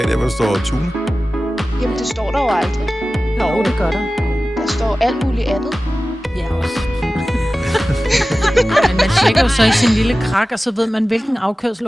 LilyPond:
<<
  \new Staff \with { instrumentName = "Clean electric guitar" } { \time 4/4 \key a \major \tempo 4 = 116 cis''4. r2 r8 | a'8 gis'4 a'4 a'4 gis'8~ | gis'4. r2 r8 | b'8. b'8. gis'8 b'8 cis''4 cis''8~ |
cis''4. r2 r8 | }
  \new Staff \with { instrumentName = "Synth keys" } { \time 4/4 \key a \major <a cis' e' gis'>8 r16 <a cis' e' gis'>8. r16 <a cis' e' gis'>8 r16 <a cis' e' gis'>8 r16 <a cis' e' gis'>16 <a b d' fis'>8~ | <a b d' fis'>8 r16 <a b d' fis'>8. r16 <a b d' fis'>8 r16 <a b d' a'>8 r16 <a b d' fis'>8 r16 | <b cis' dis' e'>8 r16 <b cis' dis' e'>8. r16 <b cis' dis' fis'>8 r16 <b cis' dis' fis'>8 r16 <b cis' dis' e'>8 r16 | <b cis' e' gis'>8 r16 <b cis' e' gis'>8. r16 <b cis' e' gis'>8 r16 <b cis' e' gis'>8 r16 <b cis' e' gis'>8 r16 |
<a cis' e' gis'>8 r16 <a cis' e' gis'>8. r16 <a cis' e' gis'>8 r16 <a cis' e' gis'>8 r16 <a cis' e' gis'>16 <a b d' fis'>8 | }
  \new Staff \with { instrumentName = "Analog synth bass" } { \clef bass \time 4/4 \key a \major r1 | r1 | r1 | e,,8 e,8 e,,8 e,16 e,16 e,,8 e,16 e,16 e,8 gis,,8 |
a,,8 a,8 a,,8 a,16 a,16 a,,8 a,16 a,16 a,8 b,,8 | }
  \new DrumStaff \with { instrumentName = "Drums" } \drummode { \time 4/4 bd8. hc16 <hc bd sn>4 bd4 <hc bd sn>4 | bd8. hc16 <hc bd sn>4 bd4 <hc bd sn>4 | bd4 <hc bd sn>4 bd4 <hc bd sn>4 | bd8. hc16 <hc bd sn>4 bd4 <hc bd sn>4 |
bd8. hc16 <hc bd sn>4 bd4 <hc bd sn>4 | }
>>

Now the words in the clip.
af der, hvor der står Tune. Jamen, Ja. det står der jo aldrig. Jo, det gør der. Oh. Der står alt muligt andet. Ja, også. Men man tjekker jo så i sin lille krak, og så ved man, hvilken afkørsel.